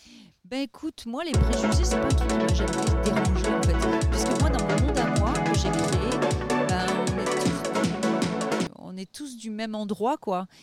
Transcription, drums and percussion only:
1.34 kick, closed hi-hat
1.53 closed hi-hat
1.72 kick, closed hi-hat
1.91 closed hi-hat
2.10 kick, closed hi-hat
2.29 closed hi-hat
2.49 kick, closed hi-hat
2.68 closed hi-hat
2.73 closed hi-hat
2.78 closed hi-hat
2.82 closed hi-hat
2.87 kick, closed hi-hat
3.06 closed hi-hat
3.25 kick, closed hi-hat
3.44 closed hi-hat
3.63 kick, closed hi-hat
3.82 closed hi-hat
4.01 kick, closed hi-hat
4.21 closed hi-hat
4.26 closed hi-hat
4.31 closed hi-hat
4.35 closed hi-hat
4.40 kick, closed hi-hat
4.59 closed hi-hat
4.78 kick, closed hi-hat
4.97 closed hi-hat
5.16 kick, closed hi-hat
5.35 closed hi-hat
5.54 kick, closed hi-hat
5.73 closed hi-hat
5.79 closed hi-hat
5.84 closed hi-hat
5.88 closed hi-hat
5.92 kick, closed hi-hat
6.12 closed hi-hat
6.31 kick, closed hi-hat
6.50 closed hi-hat
6.69 kick, closed hi-hat
6.88 closed hi-hat
7.07 kick, closed hi-hat
7.26 closed hi-hat
7.32 closed hi-hat
7.37 closed hi-hat
7.41 closed hi-hat
7.45 kick, snare, closed hi-hat
7.65 closed hi-hat
7.84 kick, snare, closed hi-hat
8.03 closed hi-hat
8.22 kick, snare, closed hi-hat
8.41 closed hi-hat
8.60 kick, snare, closed hi-hat

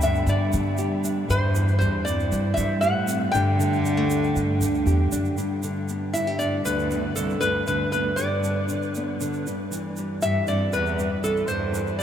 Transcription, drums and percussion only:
0.02 shaker
0.15 shaker
0.27 shaker
0.53 shaker
0.78 shaker
1.04 shaker
1.30 shaker
1.55 shaker
1.68 shaker
1.81 shaker
2.07 shaker
2.20 shaker
2.32 shaker
2.57 shaker
2.82 shaker
3.08 shaker
3.34 shaker
3.60 shaker
3.73 shaker
3.85 shaker
4.10 shaker
4.24 shaker
4.36 shaker
4.61 shaker
4.74 shaker
4.87 shaker
5.12 shaker
5.25 shaker
5.38 shaker
5.63 shaker
5.89 shaker
6.15 shaker
6.40 shaker
6.66 shaker
6.79 shaker
6.91 shaker
7.16 shaker
7.30 shaker
7.42 shaker
7.67 shaker
7.93 shaker
8.17 shaker
8.44 shaker
8.69 shaker
8.82 shaker
8.95 shaker
9.21 shaker
9.33 shaker
9.47 shaker
9.72 shaker
9.97 shaker
10.22 shaker
10.47 shaker
10.73 shaker
10.86 shaker
10.99 shaker
11.24 shaker
11.37 shaker
11.48 shaker
11.74 shaker
11.87 shaker

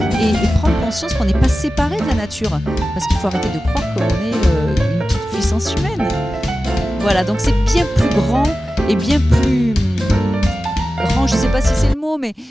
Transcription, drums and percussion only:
0.10 snare
0.21 snare
0.32 snare
0.43 snare, hi-hat pedal
0.65 kick, crash
0.78 kick
1.11 kick, hi-hat pedal, ride
1.44 kick, ride
1.77 kick, hi-hat pedal, ride
1.98 ride
2.11 kick, ride
2.44 kick, hi-hat pedal, ride
2.77 kick, ride
3.10 kick, hi-hat pedal, ride
3.31 ride
3.43 kick, ride
3.65 kick
3.76 kick, hi-hat pedal, ride
3.98 ride
4.09 kick, ride
4.31 snare
4.43 kick, hi-hat pedal, ride
4.77 kick, ride
5.10 kick, hi-hat pedal, ride
5.32 snare
5.43 kick, ride
5.77 kick, hi-hat pedal, ride
6.10 kick, ride
6.43 kick, hi-hat pedal, ride
6.64 snare, ride
6.77 kick, ride
6.98 snare
7.10 kick, hi-hat pedal, ride
7.44 kick, ride
7.77 kick, hi-hat pedal, ride
7.98 ride
8.11 kick, ride
8.44 kick, hi-hat pedal, ride
8.77 kick, ride
8.98 snare
9.10 kick, hi-hat pedal, ride
9.31 snare
9.43 kick, ride
9.76 kick, hi-hat pedal, ride
9.98 snare, ride
10.10 kick, ride
10.43 kick, hi-hat pedal, ride
10.64 ride
10.77 kick, ride
11.09 kick, hi-hat pedal, ride
11.42 kick, ride
11.64 kick, crash
11.77 hi-hat pedal
11.88 snare

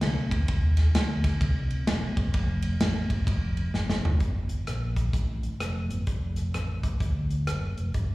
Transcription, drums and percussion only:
0.01 snare, ride bell
0.31 kick, ride bell
0.48 kick, ride bell
0.77 snare, ride bell
0.95 snare, ride bell
1.24 kick, snare, ride bell
1.41 kick, ride bell
1.71 ride bell
1.87 snare, ride bell
2.17 kick, ride bell
2.34 kick, ride bell
2.62 ride bell
2.80 snare, ride bell
3.10 kick, ride bell
3.27 kick, ride bell
3.57 ride bell
3.74 snare
3.89 snare
4.05 floor tom
4.20 kick, closed hi-hat
4.49 closed hi-hat
4.67 cross-stick, closed hi-hat
4.96 kick, cross-stick, closed hi-hat
5.13 kick, closed hi-hat
5.43 closed hi-hat
5.60 cross-stick, closed hi-hat
5.90 closed hi-hat
6.07 kick, closed hi-hat
6.36 cross-stick, closed hi-hat
6.54 cross-stick, closed hi-hat
6.83 kick, closed hi-hat
7.00 kick, closed hi-hat
7.30 closed hi-hat
7.47 cross-stick, closed hi-hat
7.78 closed hi-hat
7.94 kick, closed hi-hat

